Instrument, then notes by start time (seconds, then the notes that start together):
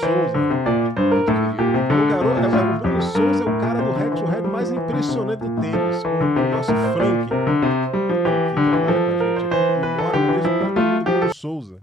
grand piano
0.03 E3 C5
0.34 D3
0.50 C3
0.66 A#2 D5
0.96 G2 C5
1.11 A#4
1.28 A2 A4
1.59 A#2 G4
1.74 C3
1.90 D3 A4
2.21 C3
2.37 A#2
2.53 A2 F4
2.84 F2 G4
3.00 A4
3.15 G2 A#4
3.46 A2
3.63 A#2
3.79 C3 C5
3.96 D3
4.12 E3
4.28 F3
4.44 G3
4.60 F3
4.77 E3
4.93 D3
5.09 C3
5.41 A#2
5.57 A2
5.73 F3 A4
6.05 E3
6.21 D3
6.36 C3 G4
6.53 A4
6.68 A2 A#4
6.84 C5
7.00 A#2 D5
7.31 C3 A#4
7.47 D3
7.62 C3 C5
7.93 G3
8.09 F3
8.25 E3 G4
8.57 D3
8.73 E3
8.88 F3 A4
9.20 A#4
9.36 C5
9.51 E3 C5
9.83 B4
9.98 A4
10.13 D3 G4
10.29 E3
10.44 F3 E4
10.61 G3
10.76 A3 F4
11.06 F3 G4
11.22 A4